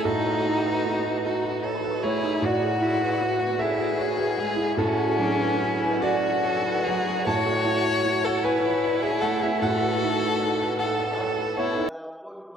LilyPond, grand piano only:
\new Staff \with { instrumentName = "Grand piano" } { \time 6/8 \key b \dorian \tempo 4. = 51 << { a'2 r8 cis''8 | d''4. e''4. | a'4. d''4. | a''4~ a''16 fis''16 gis''8. e''16 fis''16 e''16 |
fis''4. fis''8 r8 cis''8 | } \\ { a,16 a'16 dis'16 b'16 dis'16 b'16 a'16 b'16 cis''16 b'16 a16 dis'16 | a,16 gis'16 e'16 b'16 e'16 b'16 a'16 b'16 cis''16 b'16 gis16 e'16 | a,16 fis'16 fis16 b'16 fis'16 b'16 a'16 b'16 cis''16 b'16 fis16 fis'16 | a,16 a'16 e'16 cis''16 e'16 cis''16 b'16 cis''16 d''16 cis''16 a16 e'16 |
a,16 b'16 dis'16 b'16 dis'16 b'16 a'16 b'16 cis''16 b'16 b16 dis'16 | } >> }